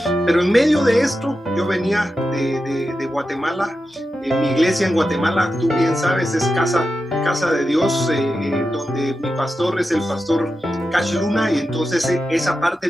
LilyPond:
<<
  \new Staff \with { instrumentName = "Grand piano" } { \time 3/4 \key c \major \tempo 4 = 85 << { d''4 c''4 b'4 | c''2~ c''8 r8 | e''2 f''4 | g''4 d''4 e''4 |
d''4 c''4 b'4 | a'16 b'16 c''16 d''4~ d''16 e''4 | } \\ { f'4 e'4 d'4 | e'16 f'16 g'16 f'16 e'8 g'16 f'16 e'8 d'16 c'16 | c''4 b'4 a'4 | g'16 f'16 a'8 g'8 f'8 e'4 |
f'8 g'8 a'4 g'8 d'8 | e'4 d'4 c'4 | } >> }
  \new Staff \with { instrumentName = "Grand piano" } { \clef bass \time 3/4 \key c \major f,4 g,8 a,8 g,8 f,8 | c2~ c8 r8 | c16 b,16 a,16 g,16 f,16 g,16 a,16 b,16 c16 d16 c16 a,16 | b,4 d4 c16 b,16 a,16 g,16 |
a,8 b,8 c8 a,8 g,8 a,8 | f,8 g,8 a,8 b,8 c8 d8 | }
>>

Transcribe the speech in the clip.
Pero en medio de esto, yo venía de, Guatemala. en mi iglesia en Guatemala, tú bien sabes, es casa casa de Dios, eh, eh, donde mi pastor es el pastor Cash Luna, y entonces eh, esa parte